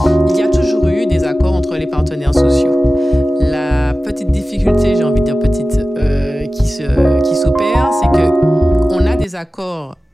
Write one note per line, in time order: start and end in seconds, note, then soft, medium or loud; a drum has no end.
0.04 0.26 D#2 loud
0.04 2.31 C#4 medium
0.04 2.32 F4 medium
0.04 2.32 F#4 medium
0.04 2.33 D#5 medium
0.53 0.60 C#2 medium
0.63 muted fingered electric bass stroke soft
0.83 0.89 D#2 medium
1.11 1.18 D#2 medium
1.21 muted fingered electric bass stroke soft
1.40 1.60 C#2 loud
1.79 muted fingered electric bass stroke medium
1.98 2.05 D#2 medium
2.27 2.33 C2 loud
2.35 2.57 C#2 loud
2.35 4.62 C#4 medium
2.35 4.63 F4 medium
2.35 4.63 B4 medium
2.35 4.64 D#5 medium
2.84 2.91 B1 medium
2.94 muted fingered electric bass stroke soft
3.13 3.20 C#2 medium
3.42 3.49 C#2 medium
3.51 muted fingered electric bass stroke soft
3.71 3.91 B1 medium
4.09 muted fingered electric bass stroke medium
4.28 4.35 C#2 medium
4.57 4.64 F1 medium
4.65 4.87 F#1 loud
4.65 6.93 A#3 medium
4.65 6.93 F#4 medium
4.65 6.94 G#4 medium
4.65 6.94 D#5 medium
5.15 5.22 F#1 medium
5.25 muted fingered electric bass stroke soft
5.44 5.51 G#1 loud
5.73 5.80 G#1 medium
5.83 muted fingered electric bass stroke soft
6.02 6.22 F#1 medium
6.40 muted fingered electric bass stroke medium
6.59 6.66 G#1 loud
6.88 6.95 C2 medium
6.96 7.18 C#2 loud
6.96 8.10 C#4 medium
6.96 8.10 F4 medium
6.96 8.11 C5 medium
6.96 7.07 C#5 medium
7.05 8.13 D#5 medium
7.46 7.53 C2 medium
7.55 7.74 C6 medium
7.55 muted fingered electric bass stroke soft
7.75 7.82 C#2 medium
7.75 7.84 A#5 medium
7.84 8.02 G#5 medium
8.03 8.10 C#2 medium
8.03 8.31 F5 medium
8.12 8.27 D#2 loud
8.12 9.24 C#4 medium
8.12 9.24 F4 medium
8.12 9.24 F#4 medium
8.12 9.24 D#5 loud
8.42 8.56 D#3 loud
8.61 8.68 D#2 medium
8.71 8.85 A#1 loud
9.00 9.13 C#2 medium
9.19 9.24 D2 medium